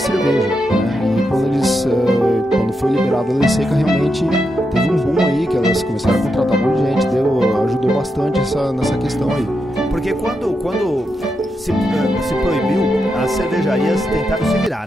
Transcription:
Already playing: felt piano B1 D4 F#4 A4, cello A3
0.03 violin section D5
0.09 felt piano F#4
0.26 violin section B4
0.38 felt piano A4
0.49 violin section A4
0.69 felt piano A1, cello G3, violin section C5
1.00 felt piano C4
1.16 cello G3, violin section C5
1.31 felt piano G4
1.61 cello G3, felt piano C4, violin section C5
1.91 felt piano A4
2.06 cello G3, violin section C5
2.21 felt piano G4
2.52 cello G3, felt piano A4, violin section C5
2.82 felt piano G4
2.96 cello G3, violin section C5
3.11 felt piano A4
3.41 felt piano D2, cello F#3, violin section E5
3.71 felt piano E4
3.85 cello F#3, violin section E5
3.99 felt piano F#4
4.28 cello F#3, felt piano E4, violin section E5
4.58 felt piano A4
4.74 cello F#3, violin section E5
4.89 felt piano F#4
5.17 cello F#3, felt piano A4, violin section E5
5.47 felt piano F#4
5.63 cello F#3, violin section E5
5.75 felt piano A4
6.04 felt piano A1, cello G3, violin section C5
6.34 felt piano C4
6.51 cello G3, violin section C5
6.64 felt piano G4
6.94 cello G3, felt piano C4, violin section C5
7.24 felt piano A4
7.39 cello G3, violin section C5
7.55 felt piano G4
7.86 cello G3, felt piano A4, violin section C5
8.19 felt piano G4
8.32 cello G3, violin section C5
8.51 felt piano A4
8.82 felt piano B1, cello A3, violin section D5
9.14 felt piano D4
9.28 cello A3, violin section D5
9.47 felt piano F#4
9.76 cello A3, felt piano D4, violin section D5
10.11 felt piano A4
10.25 cello A3, violin section D5
10.44 felt piano F#4
10.73 cello A3, felt piano A4, violin section D5
11.05 felt piano F#4
11.22 cello A3, violin section D5
11.39 felt piano A4
11.70 felt piano A1, cello G3, violin section A4
12.01 felt piano C4
12.15 cello A3, violin section C5
12.32 felt piano G4
12.61 cello G3, felt piano C4, violin section A4
12.94 felt piano A4
13.05 cello A3, violin section C5
13.22 felt piano G4
13.53 cello G3, felt piano A4, violin section A4
13.80 felt piano G4
13.97 cello A3, violin section C5
14.11 felt piano A4
14.41 felt piano D2, cello F#3, violin section D5

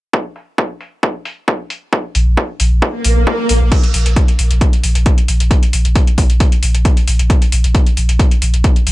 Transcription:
0.13 kick
0.36 open hi-hat
0.58 kick
0.81 open hi-hat
1.03 kick
1.25 open hi-hat
1.48 kick
1.70 open hi-hat
1.93 kick
2.15 sub bass A#1, open hi-hat
2.27 sub bass A#1
2.37 kick
2.60 sub bass A#1, open hi-hat
2.72 sub bass A#1
2.82 kick, swell
3.04 sub bass A#1, open hi-hat
3.16 sub bass A#1
3.27 kick
3.49 sub bass A#1, open hi-hat
3.61 sub bass A#1
3.72 kick, closed hi-hat, crash
3.83 closed hi-hat
3.94 sub bass A#1, open hi-hat
4.06 sub bass A#1, closed hi-hat
4.16 kick, closed hi-hat
4.28 closed hi-hat
4.39 sub bass A#1, open hi-hat
4.51 sub bass A#1, closed hi-hat
4.61 kick, closed hi-hat
4.73 closed hi-hat
4.83 sub bass A#1, open hi-hat
4.95 sub bass A#1, closed hi-hat
5.06 kick, closed hi-hat
5.18 closed hi-hat
5.28 sub bass A#1, open hi-hat
5.40 sub bass A#1, closed hi-hat
5.51 kick, closed hi-hat
5.63 closed hi-hat
5.73 sub bass A#1, open hi-hat
5.85 sub bass A#1, closed hi-hat
5.96 kick, closed hi-hat
6.07 closed hi-hat
6.18 sub bass A#1, kick, open hi-hat
6.30 sub bass A#1, closed hi-hat
6.40 kick, closed hi-hat
6.52 closed hi-hat
6.63 sub bass A#1, open hi-hat
6.75 sub bass A#1, closed hi-hat
6.85 kick, closed hi-hat
6.97 closed hi-hat
7.08 sub bass A#1, open hi-hat
7.19 sub bass A#1, closed hi-hat
7.30 kick, closed hi-hat
7.42 closed hi-hat
7.52 sub bass A#1, open hi-hat
7.64 sub bass A#1, closed hi-hat
7.75 kick, closed hi-hat
7.87 closed hi-hat
7.97 sub bass A#1, open hi-hat
8.09 sub bass A#1, closed hi-hat
8.19 kick, closed hi-hat
8.31 closed hi-hat
8.42 sub bass A#1, open hi-hat
8.54 sub bass A#1, closed hi-hat
8.64 kick, closed hi-hat
8.76 closed hi-hat
8.87 sub bass A#1, open hi-hat

